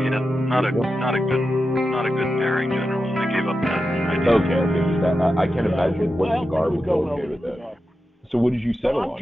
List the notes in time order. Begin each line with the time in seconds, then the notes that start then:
Already playing: C3 E3 C4 G4
0.84 G3
1.31 C3
1.77 A#3 C4
2.24 C3
2.71 G3
3.16 E4
3.61 F2 C3 D#3 F3 D#4 G#4
3.65 G#3 C4 F4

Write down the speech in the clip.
Yeah, not a not a good not a good pairing generally. I gave up that idea. Okay, okay, because that I, I can Yeah, imagine would- what don't cigar would go well okay with with that. cigar. So what did you So settle I'm on?